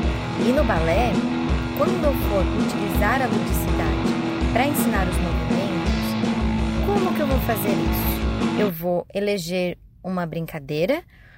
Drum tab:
CC |----------------|----------------|----------------|----------------|
HH |o---o---o---o---|o---o---o---o---|o---o---o---o---|o---o---o---o---|
SD |---oo-------o---|---oo-------o---|----o-------o-o-|----o-------o---|
BD |o-----o-o-o-----|o-----o-o-o-----|o-----o-o-o-----|o-----o-o-o-----|

CC |x---------------|----------------|
HH |----o---o---o---|o---o---o---o---|
SD |----o-------o-o-|----o-------o---|
BD |o-----o-o-o-----|o-----o-o-o-----|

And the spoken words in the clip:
E no balé, quando eu for utilizar a ludicidade para ensinar os movimentos, como que eu vou fazer isso? eu vou eleger uma brincadeira,